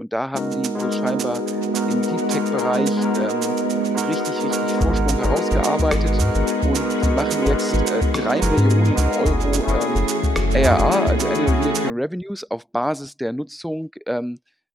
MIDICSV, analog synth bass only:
0, 0, Header, 1, 2, 480
1, 0, Start_track
1, 0, Key_signature, 5, "minor"
1, 0, Tempo, 555556
1, 312, Time_signature, 4, 2, 24, 8
1, 10282, End_track
2, 0, Start_track
2, 0, Title_t, "Analog synth bass"
2, 0, Program_c, 0, 38
2, 4151, Note_on_c, 0, 32, 92
2, 4450, Note_off_c, 0, 32, 0
2, 4524, Note_on_c, 0, 32, 73
2, 4595, Note_off_c, 0, 32, 0
2, 4760, Note_on_c, 0, 32, 96
2, 4833, Note_off_c, 0, 32, 0
2, 5111, Note_on_c, 0, 32, 78
2, 5353, Note_on_c, 0, 44, 83
2, 5366, Note_off_c, 0, 32, 0
2, 5438, Note_off_c, 0, 44, 0
2, 5483, Note_on_c, 0, 32, 89
2, 5555, Note_off_c, 0, 32, 0
2, 6442, Note_on_c, 0, 32, 82
2, 6515, Note_off_c, 0, 32, 0
2, 6679, Note_on_c, 0, 32, 94
2, 6753, Note_off_c, 0, 32, 0
2, 7271, Note_on_c, 0, 30, 101
2, 7357, Note_off_c, 0, 30, 0
2, 7403, Note_on_c, 0, 44, 94
2, 7692, Note_off_c, 0, 44, 0
2, 7752, Note_on_c, 0, 37, 100
2, 7837, Note_off_c, 0, 37, 0
2, 7991, Note_on_c, 0, 30, 88
2, 8290, Note_off_c, 0, 30, 0
2, 8354, Note_on_c, 0, 30, 81
2, 8430, Note_off_c, 0, 30, 0
2, 8595, Note_on_c, 0, 30, 95
2, 8671, Note_off_c, 0, 30, 0
2, 8949, Note_on_c, 0, 30, 90
2, 9191, Note_on_c, 0, 42, 82
2, 9204, Note_off_c, 0, 30, 0
2, 9277, Note_off_c, 0, 42, 0
2, 9317, Note_on_c, 0, 30, 85
2, 9392, Note_off_c, 0, 30, 0
2, 10282, End_track
0, 0, End_of_file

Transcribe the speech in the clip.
Und da haben die wohl scheinbar im Deep Tech-Bereich ähm, richtig, richtig Vorsprung herausgearbeitet. Und die machen jetzt äh, 3 Millionen Euro ähm, ARA, also Annual Recurring Revenues, auf Basis der Nutzung ähm,